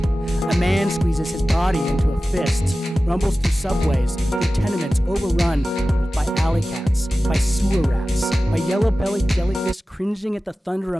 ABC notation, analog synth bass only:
X:1
M:4/4
L:1/16
Q:"Swing 16ths" 1/4=123
K:G#m
V:1 name="Analog synth bass" clef=bass
F,,, z F,,, z2 F,, z4 z F,,,2 F,,, z E,,, | F,,, z F,,, z2 F,, z4 F,,,4 E,,, C,, | G,,, z G,,, z2 G,, z4 z G,,,2 G,,, z F,,, | G,,, z G,,, z2 G,, z4 G,,,4 G,,,2 |
G,,, z G,,, z2 G,, z4 z G,,,2 G,,, z F,,, |]